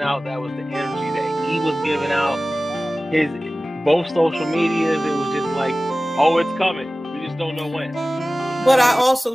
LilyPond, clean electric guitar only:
\new Staff \with { instrumentName = "Clean electric guitar" } { \time 4/4 \key f \major \tempo 4 = 133 d8 d'8 c'8 d'8 f8 a'8 c'8 a'8 | g,8 d'8 bes8 d'8 f8 g'8 bes8 g'8 | f8 d'8 c'8 d'8 a8 g'8 c'8 g'8 | f8 d'8 c'8 d'8 a8 g'8 c'8 g'8 |
d8 d'8 c'8 d'8 f8 g'16 a'16 c'8 a'8 | }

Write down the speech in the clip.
out. That was the energy that he was giving out. His both social medias, it was just like, oh, it's coming. We just don't know when. But I also